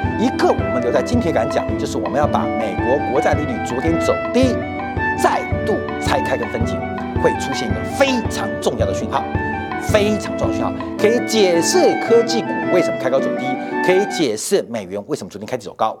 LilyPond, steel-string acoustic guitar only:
\new Staff \with { instrumentName = "Steel-string acoustic guitar" } { \time 6/8 \key a \dorian \tempo 4. = 110 <e, b, g b d' e'>16 <g b d' e'>8 <g b d' e'>16 <g b d' e'>8 <e, b, g b d' e'>16 <g b d' e'>8 <g b d' e'>16 <g b d' e'>8 | <a, e a c' e'>16 <a c' e'>8 <a c' e'>16 <e a c' e'>8 <a, e a c' e'>16 <a c' e'>8 <a c' e'>16 <e a c' e'>8 | <d, a, fis a d' e'>8 <fis a d' e'>8 <fis a d' e'>8 <d, a, fis a d' e'>8 <fis a d' e'>8 <fis a d' e'>8 | <c e a b e'>8 <a b e'>8 <e a b e'>8 <c e a b e'>8 <e a b>8 <a b e'>8 |
<d, d fis b d' fis'>8 <fis b d' fis'>8 <fis b d' fis'>8 <d, d fis b d' fis'>8 <fis b d' fis'>8 <fis b d' fis'>8 | <d, a, d a d' fis'>8 <d a d' fis'>8 <d a d' fis'>8 <d, a, d a d' fis'>8 <d a d' fis'>8 <d a d' fis'>8 | <e g b fis'>8 <g b fis'>8 <e g b fis'>8 <e g b fis'>8 <e g b fis'>8 <g b fis'>8 | <b, fis a d' fis'>8 <a d' fis'>8 <fis a d' fis'>8 <b, fis a d' fis'>8 <fis a d' fis'>8 <a d' fis'>8 |
<d, a, e a d' fis'>8 <e a d' fis'>8 <e a d' fis'>8 <d, a, e a d' fis'>8 <e a d' fis'>8 <e a d' fis'>8 | <a, e a c' e'>8 <a c' e'>8 <e a c' e'>8 <a, e a c' e'>8 <e a c' e'>8 <a c' e'>8 | <d, a, fis a d' e'>8 <fis a d' e'>8 <fis a d' e'>8 <d, a, fis a d' e'>8 <fis a d' e'>8 <fis a d' e'>8 | <c e a b e'>8 <a b e'>8 <e a b e'>8 <c e a b e'>8 <e a b e'>8 <a b e'>8 |
<d, d fis b d' fis'>8 <fis b d' fis'>8 <fis b d' fis'>8 <d, d fis b d' fis'>8 <fis b d' fis'>8 <fis b d' fis'>8 | }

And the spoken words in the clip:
一个我们留在金铁杆讲，就是我们要把美国国债利率昨天走低再度拆开跟分解，会出现一个非常重要的讯号。非常重要的讯号，可以解释科技股为什么开高走低，可以解释美元为什么昨天开低走高。